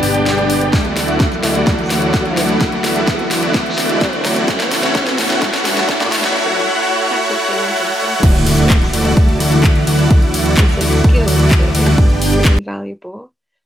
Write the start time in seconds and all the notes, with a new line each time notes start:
Already playing: B2 D3 G3 D4 G4, riser
0.03 G1 B3 D4 G4 D5 G5, open hi-hat
0.15 closed hi-hat
0.26 snare, closed hi-hat
0.38 cross-stick, closed hi-hat
0.50 open hi-hat
0.61 closed hi-hat
0.73 D2 D3 E3 F#3 A3 E4 F#4 D5 F#5, kick, snare, closed hi-hat
0.85 closed hi-hat
0.96 snare, open hi-hat
1.08 closed hi-hat
1.20 kick, snare, closed hi-hat
1.32 closed hi-hat
1.43 D2 A3 E4 F#4 D5 F#5, snare, open hi-hat
1.55 closed hi-hat
1.67 D2 A3 E4 F#4 D5 F#5, kick, snare, closed hi-hat
1.79 closed hi-hat
1.90 snare, open hi-hat
2.02 closed hi-hat
2.14 kick, snare, closed hi-hat
2.25 closed hi-hat
2.37 D2 A3 E4 F#4 D5 F#5, snare, open hi-hat
2.49 closed hi-hat
2.61 D2 A3 E4 F#4 D5 F#5, kick, snare, closed hi-hat
2.72 closed hi-hat
2.84 snare, open hi-hat
2.96 closed hi-hat
3.07 kick, snare, closed hi-hat
3.19 closed hi-hat
3.31 D2 A3 E4 F#4 D5 F#5, snare, open hi-hat
3.43 closed hi-hat
3.54 D2 A3 E4 F#4 D5 F#5, kick, snare, closed hi-hat
3.66 closed hi-hat
3.78 snare, open hi-hat
3.89 closed hi-hat
4.01 kick, snare, closed hi-hat
4.13 closed hi-hat
4.25 D2 A3 E4 F#4 D5 F#5, snare, open hi-hat
4.36 closed hi-hat
4.48 A1 C#3 A3 B3 E4 F#4 C#5 F#5, kick, snare, closed hi-hat
4.60 snare, closed hi-hat
4.71 snare, open hi-hat
4.83 snare, closed hi-hat
4.95 A1 A3 E4 F#4 C#5 F#5, kick, snare, closed hi-hat
5.07 snare, closed hi-hat
5.18 snare, open hi-hat
5.30 snare, closed hi-hat
5.42 A1 A3 E4 F#4 C#5 F#5, kick, snare, closed hi-hat
5.53 snare, closed hi-hat
5.65 snare, open hi-hat
5.77 snare, closed hi-hat
5.89 A1 A3 E4 F#4 C#5 F#5, kick, snare, closed hi-hat
6.00 snare, closed hi-hat
6.12 snare, open hi-hat
6.24 snare, closed hi-hat
6.35 A3 E4 F#4 C#5 F#5
6.59 A3 E4 F#4 C#5 F#5
6.82 A3 E4 F#4 C#5 F#5
7.06 A3 E4 F#4 C#5 F#5
7.29 A3 E4 F#4 C#5 F#5
7.53 A3 E4 F#4 C#5 F#5
7.76 A3 E4 F#4 C#5 F#5
8.00 A3 E4 F#4 C#5 F#5
8.23 D2 D3 E3 F#3 A3 E4 F#4 D5 F#5, kick, closed hi-hat, ride, crash, impact
8.35 closed hi-hat
8.47 open hi-hat, ride
8.58 closed hi-hat
8.70 kick, clap, closed hi-hat, ride
8.82 closed hi-hat
8.93 D2 A3 E4 F#4 D5 F#5, open hi-hat, ride
9.05 closed hi-hat
9.17 D2 A3 E4 F#4 D5 A5, kick, closed hi-hat, ride
9.29 closed hi-hat
9.40 D2 A3 E4 F#4 D5 F#5, open hi-hat, ride
9.52 closed hi-hat
9.64 kick, clap, closed hi-hat, ride
9.75 closed hi-hat
9.87 D2 A3 E4 F#4 D5 F#5, open hi-hat, ride
9.99 closed hi-hat
10.11 D2 A3 E4 F#4 D5 F#5, kick, closed hi-hat, ride
10.22 closed hi-hat
10.34 open hi-hat, ride
10.46 closed hi-hat
10.57 kick, clap, closed hi-hat, ride
10.69 closed hi-hat
10.81 D2 A3 E4 F#4 D5 F#5, open hi-hat, ride
10.93 closed hi-hat
11.04 D2 A3 E4 F#4 D5 A5, kick, closed hi-hat, ride
11.16 closed hi-hat
11.28 D2 A3 E4 F#4 D5 F#5, open hi-hat, ride
11.39 closed hi-hat
11.51 kick, clap, closed hi-hat, ride
11.63 closed hi-hat
11.75 D2 A3 E4 F#4 D5 F#5, open hi-hat, ride
11.86 cross-stick, closed hi-hat
11.98 G1 B2 G3 B3 D4 G4 D5 G5, kick, closed hi-hat, ride
12.10 closed hi-hat
12.22 open hi-hat, ride
12.33 closed hi-hat
12.45 kick, clap, closed hi-hat, ride